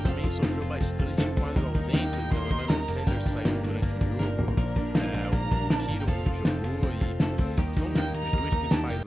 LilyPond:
<<
  \new Staff \with { instrumentName = "Violin" } { \time 4/4 \key f \mixolydian \tempo 4 = 160 f''4 r2. | r4 g''4 c'''4 bes''8. a''16 | g''4 r2. | r4 f''4 bes''4 a''8. g''16 |
f''4 r2. | r4 g''8 bes''4. a''8 g''8 | }
  \new Staff \with { instrumentName = "Transistor combo organ" } { \time 4/4 \key f \mixolydian <a c' f' a'>1 | <bes ees' g' bes'>1 | <bes d' g' bes'>1 | <bes d' f' bes'>1 |
<a c' f' a'>1 | <bes ees' g' bes'>1 | }
  \new Staff \with { instrumentName = "Clean electric guitar" } { \time 4/4 \key f \mixolydian <f a'>8 f'8 c'8 f'8 c'8 f'8 a'8 c'8 | <ees bes'>8 ees'8 bes8 ees'8 bes8 ees'8 bes'8 bes8 | <g, bes'>8 d'8 bes8 d'8 bes8 d'8 bes'8 bes8 | <bes, bes'>8 d'8 bes8 d'8 bes8 d'8 bes'8 bes8 |
<f a'>8 f'8 c'8 f'8 c'8 f'8 a'8 c'8 | <ees g'>8 ees'8 bes8 ees'8 bes8 ees'8 g'8 bes8 | }
  \new Staff \with { instrumentName = "Steel-string acoustic guitar" } { \time 4/4 \key f \mixolydian <f c' f' a'>8 <f c' f' a'>4 <c' f' a'>8 <f c' f' a'>8 <c' f' a'>8 <f c' f' a'>8 <c' f' a'>8 | <ees g bes ees' bes'>8 <ees g bes ees' bes'>4 <bes ees' bes'>8 <g bes ees' bes'>8 <bes ees' bes'>8 <ees g bes ees' bes'>8 <bes ees' bes'>8 | <g, d g bes d' bes'>8 <g, d g bes d' bes'>4 <g bes d' bes'>8 <g bes d' bes'>8 <g bes d' bes'>8 <g, d g bes d' bes'>8 <g bes d' bes'>8 | <bes, d f bes d' bes'>8 <bes, d f bes d' bes'>4 <f bes d' bes'>8 <f bes d' bes'>8 <f bes d' bes'>8 <bes, d f bes d' bes'>8 <f bes d' bes'>8 |
<f c' f' a'>8 <f c' f' a'>4 <c' f' a'>8 <f c' f' a'>8 <c' f' a'>8 <f c' f' a'>8 <c' f' a'>8 | <ees g bes ees' g'>8 <ees g bes ees' g'>4 <ees' g'>8 <g bes ees' g'>8 <bes ees' g'>8 <ees g bes ees' g'>8 <bes ees' g'>8 | }
  \new Staff \with { instrumentName = "Picked electric bass" } { \clef bass \time 4/4 \key f \mixolydian f,,8 f,,8 f,,8 f,,8 f,,8 f,,8 f,,8 d,8 | ees,8 ees,8 ees,8 ees,8 ees,8 ees,8 ees,8 f,,8 | g,,8 g,,8 g,,8 g,,8 g,,8 g,,8 g,,8 a,,8 | bes,,8 bes,,8 bes,,8 bes,,8 bes,,8 bes,,8 bes,,8 g,,8 |
f,,8 f,,8 f,,8 f,,8 f,,8 f,,8 f,,8 d,8 | ees,8 ees,8 ees,8 ees,8 ees,8 ees,8 ees,8 f,,8 | }
  \new DrumStaff \with { instrumentName = "Drums" } \drummode { \time 4/4 <hhp bd cymr>8 <bd cymr>8 <cymr sn>8 cymr8 <bd cymr>8 <bd cymr>8 <cymr sn>8 <hho bd cymr>8 | <hhp bd cymr>8 <bd cymr>8 <cymr sn>8 cymr8 <bd cymr>8 <bd cymr>8 <cymr sn>8 <hho cymr>8 | <hhp bd cymr>8 <bd cymr>8 <cymr sn>8 cymr8 <bd cymr>8 <bd cymr>8 sn8 toml16 tomfh16 | <hhp bd cymr>8 <bd cymr>8 <cymr sn>8 cymr8 <bd cymr>8 <bd cymr>8 <cymr sn>8 <hho cymr>8 |
<hhp bd cymr>8 <bd cymr>8 <cymr sn>8 cymr8 <bd cymr>8 <bd cymr>8 <cymr sn>8 <hho bd cymr>8 | <hhp bd cymr>8 <bd cymr>8 <cymr sn>8 cymr8 <bd cymr>8 <bd cymr>8 <cymr sn>8 <hho cymr>8 | }
>>